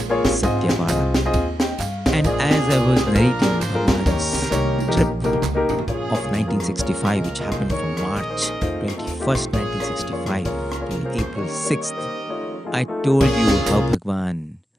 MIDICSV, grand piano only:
0, 0, Header, 1, 2, 480
1, 0, Start_track
1, 0, Tempo, 454201
1, 451, Time_signature, 4, 2, 24, 8
1, 7171, Tempo, 458365
1, 14670, End_track
2, 0, Start_track
2, 0, Title_t, "Grand piano"
2, 0, Program_c, 0, 0
2, 101, Note_on_c, 0, 58, 97
2, 107, Note_on_c, 0, 65, 88
2, 109, Note_on_c, 0, 68, 81
2, 117, Note_on_c, 0, 73, 108
2, 330, Note_off_c, 0, 58, 0
2, 334, Note_off_c, 0, 65, 0
2, 335, Note_off_c, 0, 68, 0
2, 339, Note_off_c, 0, 73, 0
2, 455, Note_on_c, 0, 65, 73
2, 456, Note_on_c, 0, 60, 78
2, 457, Note_on_c, 0, 68, 78
2, 459, Note_on_c, 0, 44, 74
2, 469, Note_on_c, 0, 75, 91
2, 781, Note_off_c, 0, 65, 0
2, 782, Note_off_c, 0, 60, 0
2, 782, Note_off_c, 0, 68, 0
2, 788, Note_off_c, 0, 75, 0
2, 939, Note_on_c, 0, 60, 83
2, 943, Note_on_c, 0, 65, 79
2, 946, Note_on_c, 0, 68, 71
2, 952, Note_on_c, 0, 75, 82
2, 1180, Note_off_c, 0, 44, 0
2, 1196, Note_off_c, 0, 60, 0
2, 1198, Note_off_c, 0, 65, 0
2, 1200, Note_off_c, 0, 68, 0
2, 1203, Note_off_c, 0, 75, 0
2, 1323, Note_on_c, 0, 60, 82
2, 1326, Note_on_c, 0, 65, 79
2, 1328, Note_on_c, 0, 68, 84
2, 1335, Note_on_c, 0, 75, 97
2, 1533, Note_off_c, 0, 60, 0
2, 1535, Note_off_c, 0, 65, 0
2, 1536, Note_off_c, 0, 68, 0
2, 1539, Note_off_c, 0, 75, 0
2, 1708, Note_on_c, 0, 79, 63
2, 1713, Note_on_c, 0, 75, 52
2, 1888, Note_off_c, 0, 79, 0
2, 1890, Note_off_c, 0, 75, 0
2, 1898, Note_on_c, 0, 77, 69
2, 2167, Note_off_c, 0, 77, 0
2, 2190, Note_on_c, 0, 75, 68
2, 2197, Note_on_c, 0, 72, 59
2, 2371, Note_on_c, 0, 58, 69
2, 2375, Note_on_c, 0, 65, 67
2, 2380, Note_on_c, 0, 46, 66
2, 2382, Note_on_c, 0, 68, 64
2, 2386, Note_on_c, 0, 74, 83
2, 2640, Note_off_c, 0, 75, 0
2, 2644, Note_off_c, 0, 72, 0
2, 2699, Note_off_c, 0, 58, 0
2, 2701, Note_off_c, 0, 65, 0
2, 2704, Note_off_c, 0, 68, 0
2, 2706, Note_off_c, 0, 74, 0
2, 2853, Note_on_c, 0, 58, 70
2, 2859, Note_on_c, 0, 65, 57
2, 2865, Note_on_c, 0, 68, 64
2, 2873, Note_on_c, 0, 74, 80
2, 3099, Note_off_c, 0, 46, 0
2, 3112, Note_off_c, 0, 58, 0
2, 3116, Note_off_c, 0, 65, 0
2, 3118, Note_off_c, 0, 68, 0
2, 3122, Note_off_c, 0, 74, 0
2, 3230, Note_on_c, 0, 58, 66
2, 3239, Note_on_c, 0, 65, 68
2, 3244, Note_on_c, 0, 68, 64
2, 3247, Note_on_c, 0, 72, 79
2, 3446, Note_off_c, 0, 58, 0
2, 3451, Note_off_c, 0, 65, 0
2, 3453, Note_off_c, 0, 68, 0
2, 3455, Note_off_c, 0, 72, 0
2, 3616, Note_on_c, 0, 58, 75
2, 3619, Note_on_c, 0, 65, 62
2, 3624, Note_on_c, 0, 68, 69
2, 3632, Note_on_c, 0, 74, 75
2, 3792, Note_off_c, 0, 58, 0
2, 3794, Note_off_c, 0, 65, 0
2, 3796, Note_off_c, 0, 68, 0
2, 3800, Note_off_c, 0, 74, 0
2, 3949, Note_on_c, 0, 58, 77
2, 3956, Note_on_c, 0, 65, 71
2, 3962, Note_on_c, 0, 68, 76
2, 3965, Note_on_c, 0, 70, 94
2, 4173, Note_off_c, 0, 58, 0
2, 4177, Note_off_c, 0, 65, 0
2, 4180, Note_off_c, 0, 68, 0
2, 4182, Note_off_c, 0, 70, 0
2, 4290, Note_on_c, 0, 58, 73
2, 4296, Note_on_c, 0, 51, 60
2, 4296, Note_on_c, 0, 63, 67
2, 4300, Note_on_c, 0, 67, 63
2, 4306, Note_on_c, 0, 73, 80
2, 4617, Note_off_c, 0, 58, 0
2, 4620, Note_off_c, 0, 63, 0
2, 4622, Note_off_c, 0, 67, 0
2, 4625, Note_off_c, 0, 73, 0
2, 4761, Note_on_c, 0, 58, 90
2, 4761, Note_on_c, 0, 63, 69
2, 4766, Note_on_c, 0, 67, 75
2, 4776, Note_on_c, 0, 73, 90
2, 5017, Note_off_c, 0, 51, 0
2, 5026, Note_off_c, 0, 58, 0
2, 5026, Note_off_c, 0, 63, 0
2, 5028, Note_off_c, 0, 67, 0
2, 5033, Note_off_c, 0, 73, 0
2, 5150, Note_on_c, 0, 58, 83
2, 5161, Note_on_c, 0, 63, 83
2, 5162, Note_on_c, 0, 67, 80
2, 5166, Note_on_c, 0, 70, 93
2, 5365, Note_off_c, 0, 58, 0
2, 5371, Note_off_c, 0, 63, 0
2, 5371, Note_off_c, 0, 67, 0
2, 5373, Note_off_c, 0, 70, 0
2, 5534, Note_on_c, 0, 58, 82
2, 5540, Note_on_c, 0, 63, 75
2, 5547, Note_on_c, 0, 67, 72
2, 5553, Note_on_c, 0, 70, 93
2, 5711, Note_off_c, 0, 58, 0
2, 5714, Note_off_c, 0, 63, 0
2, 5717, Note_off_c, 0, 67, 0
2, 5720, Note_off_c, 0, 70, 0
2, 5862, Note_on_c, 0, 58, 88
2, 5868, Note_on_c, 0, 63, 83
2, 5875, Note_on_c, 0, 67, 85
2, 5882, Note_on_c, 0, 70, 97
2, 6090, Note_off_c, 0, 58, 0
2, 6093, Note_off_c, 0, 63, 0
2, 6097, Note_off_c, 0, 67, 0
2, 6100, Note_off_c, 0, 70, 0
2, 6213, Note_on_c, 0, 65, 55
2, 6215, Note_on_c, 0, 58, 60
2, 6219, Note_on_c, 0, 46, 49
2, 6221, Note_on_c, 0, 68, 55
2, 6226, Note_on_c, 0, 73, 66
2, 6386, Note_off_c, 0, 65, 0
2, 6387, Note_off_c, 0, 58, 0
2, 6390, Note_off_c, 0, 68, 0
2, 6392, Note_off_c, 0, 73, 0
2, 6498, Note_on_c, 0, 65, 57
2, 6499, Note_on_c, 0, 58, 61
2, 6509, Note_on_c, 0, 68, 59
2, 6509, Note_on_c, 0, 73, 71
2, 6675, Note_off_c, 0, 58, 0
2, 6675, Note_off_c, 0, 65, 0
2, 6680, Note_off_c, 0, 68, 0
2, 6680, Note_off_c, 0, 73, 0
2, 6834, Note_on_c, 0, 58, 67
2, 6838, Note_on_c, 0, 65, 61
2, 6845, Note_on_c, 0, 68, 57
2, 6849, Note_on_c, 0, 70, 80
2, 6941, Note_off_c, 0, 46, 0
2, 7058, Note_off_c, 0, 58, 0
2, 7060, Note_off_c, 0, 65, 0
2, 7064, Note_off_c, 0, 68, 0
2, 7066, Note_off_c, 0, 70, 0
2, 7173, Note_on_c, 0, 58, 61
2, 7182, Note_on_c, 0, 65, 59
2, 7184, Note_on_c, 0, 68, 61
2, 7188, Note_on_c, 0, 73, 76
2, 7433, Note_off_c, 0, 58, 0
2, 7437, Note_off_c, 0, 65, 0
2, 7438, Note_off_c, 0, 68, 0
2, 7441, Note_off_c, 0, 73, 0
2, 7552, Note_on_c, 0, 65, 51
2, 7553, Note_on_c, 0, 58, 59
2, 7563, Note_on_c, 0, 68, 56
2, 7567, Note_on_c, 0, 75, 61
2, 7680, Note_off_c, 0, 65, 0
2, 7681, Note_off_c, 0, 58, 0
2, 7686, Note_off_c, 0, 68, 0
2, 7688, Note_off_c, 0, 75, 0
2, 7805, Note_on_c, 0, 58, 62
2, 7806, Note_on_c, 0, 65, 58
2, 7813, Note_on_c, 0, 68, 60
2, 7820, Note_on_c, 0, 75, 78
2, 8022, Note_off_c, 0, 58, 0
2, 8022, Note_off_c, 0, 65, 0
2, 8026, Note_off_c, 0, 68, 0
2, 8029, Note_off_c, 0, 75, 0
2, 8133, Note_on_c, 0, 58, 60
2, 8138, Note_on_c, 0, 63, 60
2, 8142, Note_on_c, 0, 51, 49
2, 8145, Note_on_c, 0, 68, 54
2, 8151, Note_on_c, 0, 73, 66
2, 8305, Note_off_c, 0, 58, 0
2, 8307, Note_off_c, 0, 63, 0
2, 8311, Note_off_c, 0, 68, 0
2, 8314, Note_off_c, 0, 73, 0
2, 8418, Note_on_c, 0, 58, 59
2, 8421, Note_on_c, 0, 63, 56
2, 8427, Note_on_c, 0, 68, 61
2, 8430, Note_on_c, 0, 70, 66
2, 8593, Note_off_c, 0, 58, 0
2, 8594, Note_off_c, 0, 63, 0
2, 8597, Note_off_c, 0, 68, 0
2, 8599, Note_off_c, 0, 70, 0
2, 8748, Note_on_c, 0, 58, 58
2, 8751, Note_on_c, 0, 63, 52
2, 8756, Note_on_c, 0, 68, 55
2, 8762, Note_on_c, 0, 72, 65
2, 8859, Note_off_c, 0, 51, 0
2, 8972, Note_off_c, 0, 58, 0
2, 8974, Note_off_c, 0, 63, 0
2, 8976, Note_off_c, 0, 68, 0
2, 8980, Note_off_c, 0, 72, 0
2, 9078, Note_on_c, 0, 57, 62
2, 9083, Note_on_c, 0, 63, 61
2, 9093, Note_on_c, 0, 65, 65
2, 9095, Note_on_c, 0, 72, 74
2, 9344, Note_off_c, 0, 57, 0
2, 9346, Note_off_c, 0, 63, 0
2, 9351, Note_off_c, 0, 65, 0
2, 9352, Note_off_c, 0, 72, 0
2, 9456, Note_on_c, 0, 57, 64
2, 9465, Note_on_c, 0, 63, 58
2, 9468, Note_on_c, 0, 65, 61
2, 9471, Note_on_c, 0, 69, 78
2, 9591, Note_off_c, 0, 57, 0
2, 9595, Note_off_c, 0, 63, 0
2, 9597, Note_off_c, 0, 65, 0
2, 9598, Note_off_c, 0, 69, 0
2, 9698, Note_on_c, 0, 57, 72
2, 9704, Note_on_c, 0, 63, 72
2, 9705, Note_on_c, 0, 65, 70
2, 9715, Note_on_c, 0, 67, 89
2, 9927, Note_off_c, 0, 57, 0
2, 9930, Note_off_c, 0, 63, 0
2, 9931, Note_off_c, 0, 65, 0
2, 9936, Note_off_c, 0, 67, 0
2, 10037, Note_on_c, 0, 58, 63
2, 10045, Note_on_c, 0, 65, 60
2, 10046, Note_on_c, 0, 46, 54
2, 10051, Note_on_c, 0, 68, 52
2, 10051, Note_on_c, 0, 73, 71
2, 10217, Note_off_c, 0, 58, 0
2, 10221, Note_off_c, 0, 65, 0
2, 10224, Note_off_c, 0, 68, 0
2, 10224, Note_off_c, 0, 73, 0
2, 10331, Note_on_c, 0, 58, 64
2, 10341, Note_on_c, 0, 65, 58
2, 10341, Note_on_c, 0, 68, 59
2, 10346, Note_on_c, 0, 73, 74
2, 10509, Note_off_c, 0, 58, 0
2, 10514, Note_off_c, 0, 65, 0
2, 10514, Note_off_c, 0, 68, 0
2, 10517, Note_off_c, 0, 73, 0
2, 10660, Note_on_c, 0, 58, 66
2, 10663, Note_on_c, 0, 65, 68
2, 10672, Note_on_c, 0, 68, 63
2, 10673, Note_on_c, 0, 73, 76
2, 10773, Note_off_c, 0, 46, 0
2, 10889, Note_off_c, 0, 58, 0
2, 10890, Note_off_c, 0, 65, 0
2, 10895, Note_off_c, 0, 68, 0
2, 10895, Note_off_c, 0, 73, 0
2, 11005, Note_on_c, 0, 58, 65
2, 11007, Note_on_c, 0, 65, 63
2, 11015, Note_on_c, 0, 68, 61
2, 11016, Note_on_c, 0, 73, 76
2, 11269, Note_off_c, 0, 58, 0
2, 11269, Note_off_c, 0, 65, 0
2, 11273, Note_off_c, 0, 68, 0
2, 11274, Note_off_c, 0, 73, 0
2, 11379, Note_on_c, 0, 65, 54
2, 11381, Note_on_c, 0, 58, 53
2, 11385, Note_on_c, 0, 68, 54
2, 11389, Note_on_c, 0, 73, 66
2, 11514, Note_off_c, 0, 65, 0
2, 11515, Note_off_c, 0, 58, 0
2, 11517, Note_off_c, 0, 68, 0
2, 11519, Note_off_c, 0, 73, 0
2, 11630, Note_on_c, 0, 58, 62
2, 11632, Note_on_c, 0, 65, 55
2, 11640, Note_on_c, 0, 68, 59
2, 11643, Note_on_c, 0, 72, 68
2, 11855, Note_off_c, 0, 58, 0
2, 11856, Note_off_c, 0, 65, 0
2, 11860, Note_off_c, 0, 68, 0
2, 11861, Note_off_c, 0, 72, 0
2, 11969, Note_on_c, 0, 58, 61
2, 11971, Note_on_c, 0, 51, 48
2, 11971, Note_on_c, 0, 63, 58
2, 11972, Note_on_c, 0, 67, 53
2, 11982, Note_on_c, 0, 73, 62
2, 12144, Note_off_c, 0, 58, 0
2, 12145, Note_off_c, 0, 63, 0
2, 12146, Note_off_c, 0, 67, 0
2, 12151, Note_off_c, 0, 73, 0
2, 12254, Note_on_c, 0, 58, 62
2, 12262, Note_on_c, 0, 63, 57
2, 12268, Note_on_c, 0, 67, 53
2, 12274, Note_on_c, 0, 73, 72
2, 12432, Note_off_c, 0, 58, 0
2, 12436, Note_off_c, 0, 63, 0
2, 12440, Note_off_c, 0, 67, 0
2, 12443, Note_off_c, 0, 73, 0
2, 12597, Note_on_c, 0, 58, 54
2, 12601, Note_on_c, 0, 63, 51
2, 12606, Note_on_c, 0, 72, 62
2, 12608, Note_on_c, 0, 67, 50
2, 12697, Note_off_c, 0, 51, 0
2, 12819, Note_off_c, 0, 58, 0
2, 12821, Note_off_c, 0, 63, 0
2, 12823, Note_off_c, 0, 72, 0
2, 12824, Note_off_c, 0, 67, 0
2, 12928, Note_on_c, 0, 57, 64
2, 12937, Note_on_c, 0, 63, 56
2, 12944, Note_on_c, 0, 65, 62
2, 12949, Note_on_c, 0, 73, 71
2, 13191, Note_off_c, 0, 57, 0
2, 13196, Note_off_c, 0, 63, 0
2, 13199, Note_off_c, 0, 65, 0
2, 13201, Note_off_c, 0, 73, 0
2, 13311, Note_on_c, 0, 57, 65
2, 13319, Note_on_c, 0, 63, 63
2, 13324, Note_on_c, 0, 65, 66
2, 13330, Note_on_c, 0, 68, 71
2, 13441, Note_off_c, 0, 57, 0
2, 13445, Note_off_c, 0, 63, 0
2, 13448, Note_off_c, 0, 65, 0
2, 13450, Note_off_c, 0, 68, 0
2, 13555, Note_on_c, 0, 57, 78
2, 13556, Note_on_c, 0, 63, 65
2, 13565, Note_on_c, 0, 65, 67
2, 13567, Note_on_c, 0, 69, 81
2, 13778, Note_off_c, 0, 57, 0
2, 13779, Note_off_c, 0, 63, 0
2, 13783, Note_off_c, 0, 65, 0
2, 13784, Note_off_c, 0, 69, 0
2, 13886, Note_on_c, 0, 58, 69
2, 13892, Note_on_c, 0, 61, 68
2, 13894, Note_on_c, 0, 46, 65
2, 13895, Note_on_c, 0, 65, 65
2, 13897, Note_on_c, 0, 68, 71
2, 13905, Note_on_c, 0, 73, 76
2, 14217, Note_off_c, 0, 58, 0
2, 14220, Note_off_c, 0, 61, 0
2, 14222, Note_off_c, 0, 65, 0
2, 14222, Note_off_c, 0, 68, 0
2, 14226, Note_off_c, 0, 73, 0
2, 14371, Note_on_c, 0, 58, 74
2, 14375, Note_on_c, 0, 61, 68
2, 14382, Note_on_c, 0, 65, 67
2, 14387, Note_on_c, 0, 68, 64
2, 14391, Note_on_c, 0, 70, 72
2, 14617, Note_off_c, 0, 46, 0
2, 14632, Note_off_c, 0, 58, 0
2, 14634, Note_off_c, 0, 61, 0
2, 14638, Note_off_c, 0, 65, 0
2, 14640, Note_off_c, 0, 68, 0
2, 14642, Note_off_c, 0, 70, 0
2, 14670, End_track
0, 0, End_of_file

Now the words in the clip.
Satyavada. And as I was narrating Bhagwan's trip of 1965, which happened from March 21st, 1965 till April 6th, I told you how Bhagwan